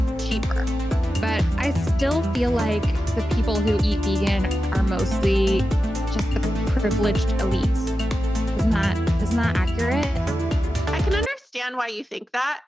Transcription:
Already playing: A1 C4 A4, downlifter
0.07 C4, shaker
0.19 A4, open hi-hat, ride, shaker
0.31 A3, open hi-hat, claves, shaker
0.43 C4, finger snap, kick, snare, ride, shaker
0.55 A4, shaker
0.67 A3, open hi-hat, ride, shaker
0.79 C4, snare, shaker
0.91 E2 E3 B3 D4 E4, kick, ride, shaker
1.03 E3, ride, shaker
1.15 G3, mid tom, open hi-hat, ride, claves, shaker
1.27 E4, shaker
1.33 G4
1.39 E3, kick, snare, ride, shaker
1.51 G3, shaker
1.63 E4, open hi-hat, ride, shaker
1.75 E3, mid tom, ride, shaker
1.87 G3 E4, kick, ride, shaker
1.99 E4, claves, shaker
2.11 E3, open hi-hat, ride, shaker
2.23 G3, ride, shaker
2.35 E4, finger snap, kick, snare, ride, shaker
2.47 E3, mid tom, shaker
2.59 D3 G3 A3 D4, open hi-hat, ride, shaker
2.71 E4, shaker
2.83 D2 D4, kick, ride, claves, shaker
2.95 F4, snare, shaker
3.07 D5, mid tom, open hi-hat, ride, shaker
3.19 D4, shaker
3.31 D4 F4, kick, snare, ride, shaker
3.43 D5, shaker
3.53 D4 F4, open hi-hat, ride, shaker
3.67 F4, snare, mid tom, claves, shaker
3.79 D5, kick, ride, shaker
3.91 D4, shaker
4.03 D4, open hi-hat, ride, shaker
4.15 D4, open hi-hat, shaker
4.27 B3 D4, finger snap, kick, snare, ride, shaker
4.39 D4, shaker
4.51 F4, open hi-hat, ride, claves, shaker
4.63 D4, snare, shaker
4.75 A1 A3 C4, kick, ride, shaker
4.87 C4, ride, shaker
4.99 A4, mid tom, open hi-hat, ride, shaker
5.11 A3, shaker
5.23 C4, kick, snare, ride, shaker
5.35 A4, shaker
5.47 A3 A4, open hi-hat, ride, claves, shaker
5.59 C4, mid tom, ride, shaker
5.71 D4 A4, kick, ride, shaker
5.83 A3, shaker
5.95 C4, open hi-hat, ride, shaker
6.07 A4, ride, shaker
6.19 A3, finger snap, kick, snare, ride, shaker
6.31 C4, mid tom, claves, shaker
6.43 A2 E3 A3 A4, open hi-hat, ride, shaker
6.55 A3, shaker
6.67 C4, kick, ride, shaker
6.79 A4, snare, shaker
6.91 A3, mid tom, open hi-hat, ride, shaker
7.03 A2 E3 A3 C4, shaker
7.15 C4 A4, kick, snare, ride, claves, shaker
7.27 A3, shaker
7.39 C4, open hi-hat, ride, shaker
7.51 A4, snare, mid tom, shaker
7.63 A3, kick, ride, shaker
7.75 C4, shaker
7.87 A4, open hi-hat, ride, shaker
7.99 A3, open hi-hat, claves, shaker
8.11 C4, finger snap, kick, snare, ride, shaker
8.23 A4, shaker
8.35 A3, open hi-hat, ride, shaker
8.47 C4, snare, shaker
8.59 E2 E3 B3 E4, kick, ride, shaker
8.71 E3, ride, shaker
8.83 G3, mid tom, open hi-hat, ride, claves, shaker
8.95 E4, shaker
9.07 E3 G4, kick, snare, ride, shaker
9.19 G3, shaker
9.31 E4, open hi-hat, ride, shaker
9.43 E3, mid tom, ride, shaker
9.55 G3 E4, kick, ride, shaker
9.67 E4, claves, shaker
9.79 E3, open hi-hat, ride, shaker
9.91 G3, ride, shaker
10.03 E4, finger snap, kick, snare, ride, shaker
10.15 E3, mid tom, shaker
10.27 D3 G3 A3 D4, open hi-hat, ride, shaker
10.39 E4, shaker
10.51 D2 D4, kick, snare, ride, claves, shaker
10.63 F4, shaker
10.75 D5, snare, mid tom, open hi-hat, ride, shaker
10.87 D3 A3 D4, snare, ride, shaker
10.99 D4 F4, kick, snare, ride, shaker
11.11 D5, snare, ride, shaker

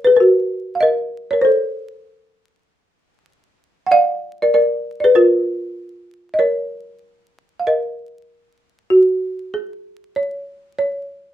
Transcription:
0.04 G#4 B4
0.16 F#4 A#4
0.75 F5
0.80 A#4 D#5
1.31 A#4 C#5
1.42 A4 C5
3.86 F#5
3.91 D5 F5
4.42 A#4 D5
4.54 A#4 D5
5.00 B4 D5
5.04 G#4
5.15 F4 A#4
6.34 D#5
6.39 A#4 C#5
7.60 F5
7.67 A#4 D#5
8.90 F#4
9.54 G#4
10.16 C#5
10.79 C#5

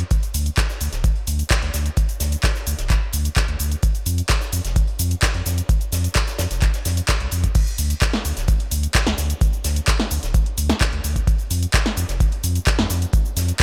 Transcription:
0.11 kick, closed hi-hat, shaker
0.23 closed hi-hat, shaker
0.34 D2, closed hi-hat, open hi-hat, shaker
0.46 closed hi-hat, shaker
0.57 kick, snare, clap, closed hi-hat, shaker
0.70 snare, shaker
0.81 D2, closed hi-hat, open hi-hat, shaker
0.92 D1, snare, closed hi-hat, shaker
1.04 kick, closed hi-hat, shaker
1.16 closed hi-hat
1.27 D2, closed hi-hat, open hi-hat, shaker
1.39 closed hi-hat, shaker
1.50 kick, snare, clap, closed hi-hat, shaker
1.62 D2, snare, closed hi-hat
1.74 D2, snare, closed hi-hat, open hi-hat, shaker
1.86 closed hi-hat, shaker
1.97 kick, closed hi-hat, shaker
2.09 closed hi-hat, shaker
2.20 D2, snare, closed hi-hat, open hi-hat, shaker
2.32 closed hi-hat, shaker
2.43 kick, snare, clap, closed hi-hat, shaker
2.55 snare, shaker
2.67 D2, closed hi-hat, open hi-hat, shaker
2.78 D1, snare, closed hi-hat, shaker
2.90 kick, clap, closed hi-hat, shaker
3.13 D2, closed hi-hat, open hi-hat, shaker
3.24 closed hi-hat, shaker
3.36 kick, snare, clap, closed hi-hat, shaker
3.48 D2, closed hi-hat
3.59 D2, closed hi-hat, open hi-hat, shaker
3.72 closed hi-hat, shaker
3.83 kick, closed hi-hat, shaker
3.95 closed hi-hat, shaker
4.06 F2, closed hi-hat, open hi-hat, shaker
4.18 closed hi-hat, shaker
4.29 kick, snare, clap, closed hi-hat, shaker
4.41 snare, shaker
4.52 F2, closed hi-hat, open hi-hat, shaker
4.65 F1, snare, closed hi-hat, shaker
4.76 kick, closed hi-hat, shaker
4.87 closed hi-hat
4.99 F2, closed hi-hat, open hi-hat, shaker
5.11 closed hi-hat, shaker
5.22 kick, snare, clap, closed hi-hat, shaker
5.34 F2, snare, closed hi-hat
5.46 F2, snare, closed hi-hat, open hi-hat, shaker
5.58 closed hi-hat, shaker
5.69 kick, closed hi-hat, shaker
5.81 closed hi-hat, shaker
5.92 F2, snare, closed hi-hat, open hi-hat, shaker
6.04 closed hi-hat, shaker
6.15 kick, snare, clap, closed hi-hat, shaker
6.27 snare, closed hi-hat, shaker
6.38 F2, snare, closed hi-hat, open hi-hat, shaker
6.51 F1, snare, closed hi-hat, shaker
6.62 kick, clap, closed hi-hat, shaker
6.74 snare, closed hi-hat, shaker
6.85 F2, snare, open hi-hat, shaker
6.97 closed hi-hat, shaker
7.08 kick, snare, clap, closed hi-hat, shaker
7.20 C2, closed hi-hat
7.31 F2, closed hi-hat, open hi-hat, shaker
7.44 kick, closed hi-hat, shaker
7.55 kick, closed hi-hat, crash, shaker
7.67 closed hi-hat, shaker
7.78 D2, closed hi-hat, open hi-hat, shaker
7.90 closed hi-hat, shaker
8.02 kick, snare, clap, closed hi-hat, shaker
8.13 snare, closed hi-hat
8.25 D2, closed hi-hat, open hi-hat, shaker
8.37 D1, snare, closed hi-hat, shaker
8.48 kick, closed hi-hat, shaker
8.60 closed hi-hat
8.71 D2, closed hi-hat, open hi-hat, shaker
8.83 closed hi-hat, shaker
8.95 kick, snare, clap, closed hi-hat, shaker
9.07 D2, snare, closed hi-hat
9.18 D2, snare, closed hi-hat, open hi-hat, shaker
9.30 closed hi-hat, shaker
9.41 kick, closed hi-hat, shaker
9.53 shaker
9.64 D2, snare, closed hi-hat, open hi-hat, shaker
9.76 closed hi-hat, shaker
9.87 kick, snare, clap, closed hi-hat, shaker
9.99 snare, closed hi-hat
10.11 D2, closed hi-hat, open hi-hat, shaker
10.23 D1, snare, closed hi-hat, shaker
10.34 kick, closed hi-hat, shaker
10.46 closed hi-hat
10.58 D2, closed hi-hat, open hi-hat, shaker
10.70 snare, closed hi-hat, shaker
10.81 kick, snare, clap, closed hi-hat, shaker
10.93 D2, closed hi-hat
11.04 D2, closed hi-hat, open hi-hat, shaker
11.16 kick, closed hi-hat, shaker
11.27 kick, closed hi-hat, shaker
11.38 closed hi-hat, shaker
11.51 F2, closed hi-hat, open hi-hat, shaker
11.62 closed hi-hat, shaker
11.74 kick, snare, clap, closed hi-hat, shaker
11.86 snare, closed hi-hat
11.97 F2, closed hi-hat, open hi-hat, shaker
12.09 F1, snare, closed hi-hat, shaker
12.20 kick, closed hi-hat, shaker
12.32 closed hi-hat
12.44 F2, closed hi-hat, open hi-hat, shaker
12.55 closed hi-hat, shaker
12.66 kick, snare, clap, closed hi-hat, shaker
12.79 F2, snare, closed hi-hat
12.90 F2, snare, closed hi-hat, open hi-hat, shaker
13.02 closed hi-hat, shaker
13.13 kick, closed hi-hat, shaker
13.25 shaker
13.36 F2, snare, closed hi-hat, open hi-hat, shaker
13.48 closed hi-hat, shaker

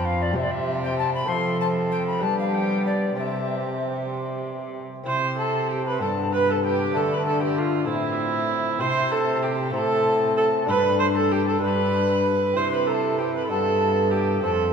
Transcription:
Already playing: F2 C4 F4 C5
0.05 F5
0.22 D5
0.31 C3 C4 G4 C5
0.36 G4 E5
0.43 D5
0.51 E5
0.83 G5
0.98 A5
1.14 B5
1.25 F3 A3 F4 C5 C6
1.29 C4 A4
1.60 A5
1.91 G5
2.07 B5
2.18 G3 B3 D4 G4 B4
2.22 A5
2.39 F5
2.54 G5
2.86 D5
3.15 C3 C4 G4 C5 E5
5.03 C3 C4 E4 C5 C6
5.37 A4 A5
5.69 G4 G5
5.86 B4 B5
5.98 G2 B3 D4 A4 A5
6.33 B4 B5
6.49 A4 A5
6.63 G4 G5
6.91 D3 A3 D4 A5
6.97 A4
7.10 B4 B5
7.25 A4 A5
7.40 G5
7.44 G4
7.57 F4 F5
7.84 A2 A3 C4 E4 E5
7.88 A2
8.79 C3 C4 E4 C5 C6
9.11 A4 A5
9.42 G4 G5
9.70 A2 A3 C4 E4 A4
9.74 A#5
9.78 A5
10.37 A4 A5
10.65 G2 D4 G4 B4 B5
10.99 C5 C6
11.15 A4 A5
11.30 G4 G5
11.46 A4 A5
11.58 G2 D4 G4 B4
11.63 B5
12.53 C3 C4 E4 C5 C6
12.73 B4 B5
12.87 A4 A#5
12.93 A5
13.18 G4 G5
13.34 B4 B5
13.47 G2 B3 D4 A4 A5
14.11 G4 G5
14.41 F2 A3 C4 F4 A4 A5

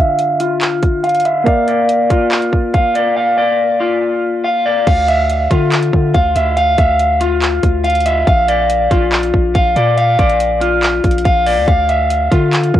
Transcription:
Already playing: D3 D4 F4 E5 F5
0.19 closed hi-hat
0.40 F4, closed hi-hat
0.61 clap, closed hi-hat
0.83 kick, closed hi-hat
1.04 F5, closed hi-hat
1.09 closed hi-hat
1.14 closed hi-hat
1.20 closed hi-hat
1.25 E5, closed hi-hat
1.44 A#3 A#4 D5 F5, kick, closed hi-hat
1.48 F5
1.68 D5, closed hi-hat
1.89 closed hi-hat
2.10 F4, kick, closed hi-hat
2.32 clap, closed hi-hat
2.42 closed hi-hat
2.53 kick
2.74 F5, kick, closed hi-hat
2.95 D5, closed hi-hat
3.17 F5
3.38 D5
3.80 F4
4.44 F5
4.65 D5
4.87 D2 F5, kick, closed hi-hat, crash
5.08 E5, closed hi-hat
5.29 closed hi-hat
5.51 D3 F4, kick, closed hi-hat
5.72 clap, closed hi-hat
5.83 closed hi-hat
5.93 D3, kick
6.14 D2 F5, kick, closed hi-hat
6.36 D2 E5, closed hi-hat
6.57 F5, closed hi-hat
6.78 D2 E5, kick, closed hi-hat
7.00 closed hi-hat
7.21 F4, closed hi-hat
7.42 clap, closed hi-hat
7.63 D2, kick, closed hi-hat
7.84 F5, closed hi-hat
7.90 closed hi-hat
7.95 closed hi-hat
8.01 closed hi-hat
8.06 E5, closed hi-hat
8.27 A#1 F5, kick, closed hi-hat
8.48 D5, closed hi-hat
8.70 closed hi-hat
8.91 A#1 F4, kick, closed hi-hat
9.12 clap, closed hi-hat
9.23 closed hi-hat
9.34 A#1, kick
9.55 A#1 F5, kick, closed hi-hat
9.76 A#2 D5, closed hi-hat
9.97 F5, closed hi-hat
10.19 A#1 D5, kick, closed hi-hat
10.29 closed hi-hat
10.40 closed hi-hat
10.61 F4, closed hi-hat
10.83 clap, closed hi-hat
11.04 A#1, kick, closed hi-hat
11.11 closed hi-hat
11.18 closed hi-hat
11.25 A#1 F5, kick, closed hi-hat
11.46 D5, open hi-hat
11.57 D2
11.68 D2 F5, kick, closed hi-hat
11.89 E5, closed hi-hat
12.10 closed hi-hat
12.31 D3 F4, kick, closed hi-hat
12.53 clap, closed hi-hat
12.63 closed hi-hat
12.74 D3, kick

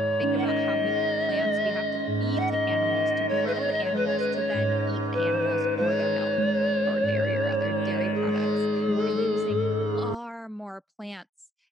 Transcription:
Already playing: G#2 D#3 G#3 C#5
0.20 D#3 C#4
0.38 F#5
0.46 D#5
0.83 G#3
1.44 G#3
2.07 G#2
2.37 D#5 F#5
2.51 D#5
2.69 D#3
3.29 G#3 C#5
3.47 B4
3.54 D#5
3.60 C#5
3.72 D#5
3.84 C#5
3.92 G#3
3.96 B4
4.07 C#5
4.19 B4
4.36 C#5
4.54 G#2
5.14 B4
5.18 D#3
5.77 G#3 C#5
6.38 G#3
7.03 G#2
7.64 D#3
8.14 G#4
8.27 G#3
8.87 G#3
9.06 A4
9.32 G#4
9.49 G#2
9.59 A4
9.84 G#4

